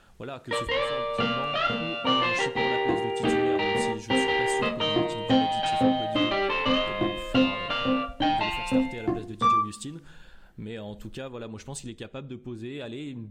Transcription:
0.51 A#4 D5
0.69 A#4 D5
1.18 A#3 D5 F5
1.54 D5 F5
1.70 A#3
2.04 C4 A#4 D5
2.22 F4 C5
2.39 G4 A#4
2.55 A#3 G4 A#4
2.89 F4
3.23 A#3 D#4 G4
3.59 G4 A#4
3.75 A#3
4.10 C4 G4 A#4
4.28 G4 A#4
4.62 A#3 C5 D#5
4.80 A#4 D#5
4.96 F4
5.30 C4 D#5 G5
5.63 D#5 G5
5.81 C4
6.15 D4 C5 D#5
6.31 G4 D5
6.50 A4 C5
6.66 C4 C5 D#5
7.01 F4
7.34 C4 C5 F5
7.70 D5 F5
7.85 C4
8.20 D4 D#5 G5
8.41 F5 A5
8.72 C4
9.08 F4
9.41 A#3 D6

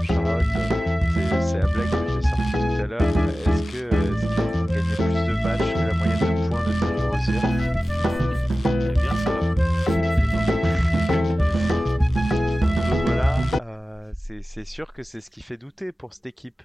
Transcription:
0.09 E2 C4 E4 G#4 E5, bombo low, bombo rim, high conga, short guiro
0.25 E5, high conga, short guiro
0.40 A1, bombo low, long guiro
0.55 bombo rim, high conga
0.70 C4 E4 A4, bombo rim, high conga, short guiro
0.86 E2, short guiro
1.01 E2, bombo low, high conga, long guiro
1.16 high conga
1.31 E2 C4 E4 C5, bombo rim, high conga, short guiro
1.47 high conga, short guiro
1.62 E1 D5, bombo low, long guiro
1.78 high conga
1.92 B3 E4 G#4, bombo rim, high conga, short guiro
2.08 B1, short guiro
2.23 B1 G#5, bombo low, high conga, long guiro
2.38 G#5, high conga
2.54 B1 B3 E4 G#4, bombo rim, high conga, short guiro
2.69 high conga, short guiro
2.99 E2 D4 E4 G#4 D5 E5 G#5, bombo low, high conga, long guiro
3.15 E2 D4 E4 G#4 D5 E5 G#5, bombo low, high conga, long guiro
3.46 E2 D4 E4 G#4 D5 E5 G#5, bombo low, high conga, long guiro
3.91 E2 D4 E4 G#4 D5 E5 G#5, bombo low, high conga, long guiro
4.07 A1 D5, long guiro
4.22 high conga
4.37 C4 E4 A4, high conga, short guiro
4.53 E2, short guiro
4.68 E2 C5, high conga, long guiro
4.99 E2 C4 E4 A4 E5, high conga, short guiro
5.14 E5, high conga, short guiro
5.29 A1, long guiro
5.44 high conga
5.60 C4 E4 A4, high conga, short guiro
5.75 E2, low conga, short guiro
5.90 E2, high conga, long guiro
6.06 high conga
6.21 E2 C4 E4 A4, high conga, low conga, short guiro
6.36 high conga, short guiro
6.51 E1 D5, long guiro
6.67 high conga
6.82 B3 E4 G#4, high conga, short guiro
6.97 B1, short guiro
7.12 B1 G#5, high conga, long guiro
7.27 G#5, high conga
7.43 B1 B3 E4 B4, high conga, short guiro
7.58 E5, high conga, short guiro
7.74 E1 E5, long guiro
7.89 D5
8.04 B3 E4 B4, high conga, short guiro
8.19 B1, low conga, short guiro
8.35 B1, high conga, long guiro
8.50 high conga
8.65 B1 B3 E4 B4, high conga, low conga, short guiro
8.80 high conga, short guiro
8.95 A1 D5, bombo low, long guiro
9.11 bombo rim, high conga
9.26 C4 E4 A4, bombo rim, high conga, short guiro
9.41 E2, short guiro
9.56 E2 C5, bombo low, high conga, long guiro
9.87 E2 C4 E4 A4 E5, bombo rim, high conga, short guiro
10.02 E5, high conga, short guiro
10.17 A1, bombo low, long guiro
10.33 high conga
10.48 C4 E4 A4, bombo rim, high conga, short guiro
10.63 E2, low conga, short guiro
10.78 E2, bombo low, high conga, long guiro
10.94 high conga
11.09 E2 C4 E4 A4, bombo rim, high conga, low conga, short guiro
11.24 high conga, short guiro
11.39 E1 D5, bombo low, long guiro
11.54 high conga
11.69 B3 E4 G#4, bombo rim, high conga, short guiro
11.85 B1, short guiro
12.00 B1 G#5, bombo low, high conga, long guiro
12.16 G#5, high conga
12.31 B1 B3 E4 G#4, bombo rim, high conga, short guiro
12.47 high conga, short guiro
12.61 E1 E5, bombo low, high conga, long guiro
12.77 high conga
12.91 B3 E4 G#4, bombo rim, low conga, short guiro
13.07 B1, high conga, short guiro
13.23 B1, bombo low, long guiro
13.37 low conga
13.53 B1 B3 E4 B4, bombo rim, low conga, short guiro

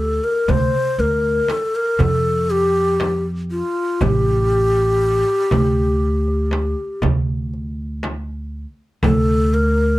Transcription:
Already playing: D2
0.00 A4
0.24 A#4
0.48 D2 C5, frame drum, darbuka dum
0.99 D2 A#4
1.24 darbuka ka
1.48 A4, darbuka tek, frame drum
1.75 A#4
1.99 F2 A4, frame drum, darbuka dum
2.50 G4, darbuka ka
3.00 darbuka tek, frame drum
3.51 F4
4.01 A1 G4, frame drum, darbuka dum
4.52 darbuka ka
5.51 D2, frame drum, darbuka dum
6.28 darbuka ka
6.51 darbuka tek, frame drum
7.02 D2, frame drum, darbuka dum
7.54 darbuka ka
8.03 darbuka tek, frame drum
9.03 D2 A4, frame drum, darbuka dum
9.54 A#4, darbuka ka

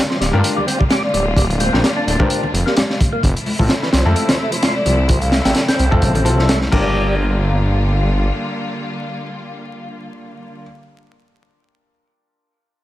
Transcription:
Already playing: D3 G3 A#3 F4
0.10 F3, snare
0.20 D1 G3, snare, closed hi-hat
0.33 G2 D4 F4 G4 A#4, high conga, low conga
0.44 closed hi-hat
0.57 G3, low conga
0.67 C4, closed hi-hat
0.80 G3, kick
0.90 G4, snare, closed hi-hat, high conga
1.04 D5
1.14 D1 G3 D5, closed hi-hat
1.37 G3, kick, closed hi-hat
1.50 closed hi-hat
1.60 C4, closed hi-hat, high conga
1.73 A#1 D4 F4 G4 A#4, snare, low conga
1.83 G3, snare, closed hi-hat
1.96 D4
2.07 D1, closed hi-hat
2.19 G2 D4 F4 G4 A#4 C5, kick, high conga, low conga
2.30 C5, closed hi-hat
2.43 D4, low conga
2.53 F1, closed hi-hat
2.66 A#3 G4, snare
2.77 G3 G4, snare, closed hi-hat, high conga
2.90 snare
3.01 kick, closed hi-hat
3.13 A#3
3.23 F1 C3 F3 A3 E4, kick, closed hi-hat
3.37 closed hi-hat
3.46 open hi-hat, high conga
3.59 A1 F3 C4 E4 F4 A4, kick, low conga
3.69 F3, snare, closed hi-hat
3.83 E3, snare
3.93 C2 F3, snare, closed hi-hat
4.05 F2 C4 E4 F4 A4, high conga, low conga
4.16 closed hi-hat
4.29 F3, snare, closed hi-hat, low conga
4.39 A3
4.52 F3, closed hi-hat
4.63 F4, snare, closed hi-hat, high conga
4.75 D5
4.85 C2 F3 D5, closed hi-hat
5.09 F3, kick, closed hi-hat
5.21 F5, closed hi-hat
5.32 A3, snare, closed hi-hat, high conga
5.45 A1 C4 E4 F4 A4 G5, snare, closed hi-hat, low conga
5.55 F3, snare, closed hi-hat
5.68 C4, snare, closed hi-hat
5.79 C2, closed hi-hat
5.91 F2 C4 E4 F4 A4, kick, high conga, low conga
6.02 A1, kick, closed hi-hat
6.15 C4, closed hi-hat, low conga
6.25 C2 F3 C4 E4 F4 A4, closed hi-hat
6.38 F3, snare
6.49 A3, snare, closed hi-hat, high conga
6.62 snare
6.72 G1 D3 G3 A#3 D4 F4 G4 A#4, kick, crash

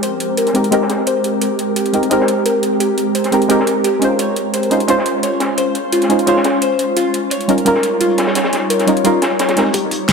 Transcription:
Already playing: G#3 C4 G4 A#4
0.03 C5, closed hi-hat
0.20 closed hi-hat
0.37 A#4, closed hi-hat
0.47 snare, closed hi-hat
0.53 G#3 C4 D#4 G4 A#4, closed hi-hat
0.64 closed hi-hat
0.71 G#3 C4 D#4 G4 A#4, closed hi-hat
0.81 snare
0.89 snare, closed hi-hat
0.98 closed hi-hat
1.06 C5, closed hi-hat
1.16 closed hi-hat
1.24 closed hi-hat
1.41 A#4, closed hi-hat
1.59 closed hi-hat
1.76 G4, closed hi-hat
1.86 closed hi-hat
1.92 G#3 C4 D#4 G4 A#4, closed hi-hat
2.03 closed hi-hat
2.10 G#3 C4 D#4 G4 A#4 C5, closed hi-hat
2.20 snare
2.28 closed hi-hat
2.46 A#4, closed hi-hat
2.55 closed hi-hat
2.63 closed hi-hat
2.73 closed hi-hat
2.80 G4, closed hi-hat
2.97 closed hi-hat
3.15 C5, closed hi-hat
3.24 snare, closed hi-hat
3.31 G#3 C4 D#4 G4 A#4, closed hi-hat
3.42 closed hi-hat
3.48 G#3 C4 D#4 G4 A#4, closed hi-hat
3.60 snare
3.67 closed hi-hat
3.84 G4, closed hi-hat
3.93 closed hi-hat
3.99 G#3 C#4 D#4 F4, closed hi-hat
4.04 C5
4.19 C#4 F4 C5 C#5, closed hi-hat
4.36 closed hi-hat
4.54 C5, closed hi-hat
4.63 closed hi-hat
4.70 G#3 C#4 D#4 F4 C5, closed hi-hat
4.80 closed hi-hat
4.87 G#3 C#4 D#4 F4 C5, closed hi-hat
4.98 snare
5.05 closed hi-hat
5.23 C#5, closed hi-hat
5.33 closed hi-hat
5.40 snare, closed hi-hat
5.49 closed hi-hat
5.57 C5, closed hi-hat
5.75 closed hi-hat
5.92 F4, closed hi-hat
6.02 snare, closed hi-hat
6.09 G#3 C#4 D#4 F4 C5, closed hi-hat
6.19 closed hi-hat
6.26 G#3 C#4 D#4 F4 C5 C#5, closed hi-hat
6.36 snare
6.44 snare, closed hi-hat
6.54 closed hi-hat
6.61 C5, closed hi-hat
6.72 closed hi-hat
6.79 closed hi-hat
6.96 G3 D#4 F4 C#5, closed hi-hat
7.14 closed hi-hat
7.30 C#5, closed hi-hat
7.41 closed hi-hat
7.47 G3 C#4 D#4 F4 A#4, closed hi-hat
7.58 closed hi-hat
7.65 G3 C#4 D#4 F4 A#4, closed hi-hat
7.74 snare
7.83 closed hi-hat
8.00 F4, closed hi-hat
8.10 closed hi-hat
8.18 snare, closed hi-hat
8.27 snare, closed hi-hat
8.35 C#5, snare, closed hi-hat
8.44 snare, closed hi-hat
8.53 snare, closed hi-hat
8.70 A#4, closed hi-hat
8.79 snare, closed hi-hat
8.86 G3 C#4 D#4 F4 A#4, closed hi-hat
8.97 closed hi-hat
9.04 G3 C#4 D#4 F4 A#4, closed hi-hat
9.22 snare, closed hi-hat
9.31 closed hi-hat
9.39 C#5, snare, closed hi-hat
9.49 snare, closed hi-hat
9.56 G#3 C4 D#4 G4 A#4, snare, closed hi-hat
9.66 closed hi-hat
9.74 A#3 G4 G#4 C5, kick, closed hi-hat
9.91 kick, closed hi-hat
10.08 C5, snare, closed hi-hat

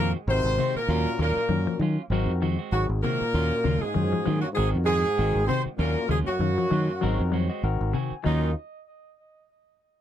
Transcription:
Already playing: F2 D#3 G#3 C4 F#4 A#4
0.00 A#2 D#3 A#3
0.27 G#1 C3 C4 D#4 F#4 A#4 C5
0.44 G#1
0.58 C3 D#3 G#3 C4 F#4
0.76 A#2 A#3 A#4, muted fingered electric bass stroke
0.88 D#2 F#3 A#3 C#4 F4 F#4 A#4
1.19 D#2 A#2 F#3 A#3 C#4 F4 A#4, muted clean electric guitar stroke
1.36 muted fingered electric bass stroke
1.49 F#2 D#3 C#4 F4 F#4 A#4
1.67 F3
1.79 D#3 F#3 C#4 F4, muted clean electric guitar stroke
2.10 G#1 F#3 G#3 C4 D#4 F#4 A#4, muted clean electric guitar stroke
2.26 F2
2.42 D#3 G#3 C4 F#4, muted clean electric guitar stroke
2.59 G#3 C4 F#4
2.72 G#1 F#2 F#3 C4 D#4 F#4 G#4
2.89 G#1
3.03 A#2 C3 D#3 G#3 A#3 C4 F#4 A#4
3.21 muted fingered electric bass stroke
3.34 D#2 A#3 C#4 F4 F#4 A#4, muted clean electric guitar stroke
3.64 D#2 C#3 F#3 A#3 C#4 F4
3.79 G#2 G#3 G#4, muted fingered electric bass stroke
3.94 F#2 D#3 C#4 F4 F#4 C5
4.13 F3
4.25 D#3 F#3 A#3 C#4 F4
4.40 F#2 F#3 F#4
4.52 G#2 D#3 G#3 G#4
4.57 G#1 G#3 C4 D#4 F#4 A#4, muted clean electric guitar stroke
4.75 F2
4.84 G#2 D#3 G#3 G#4
4.88 F#4
5.17 G#1 D#3 G#3 C4 D#4 F#4 A#4
5.35 G#1
5.45 C3 D#3 G#3 C4 F#4 C5
5.66 muted fingered electric bass stroke
5.75 A#2 F#3 A#3
5.79 D#2 A#3 C#4 F4 F#4 A#4
6.05 D#2 G#2 C#3 G#3
6.09 F#3 A#3 C#4 F4 G#4
6.24 F#2 F#3 F#4, muted fingered electric bass stroke
6.39 F#2 D#3 C#4 F#4 A#4 F5
6.58 F3
6.71 D#3 F#3 A#3 C#4 F4
7.01 G#1 D#3 F#3 G#3 C4 D#4 F#4 A#4
7.19 F2
7.32 D#3 F#3 G#3 C4 F#4 C#5
7.49 G#3 C4 F#4 D#5
7.63 G#1 C4 D#4 F#4 A#4 F#5
7.81 G#1
7.93 C3 D#3 C4 F#4 G#5, muted clean electric guitar stroke
8.11 muted fingered electric bass stroke
8.23 D#2 D#3 F#3 A#3 C#4 D#4 F4 F#4 A#4 D#5

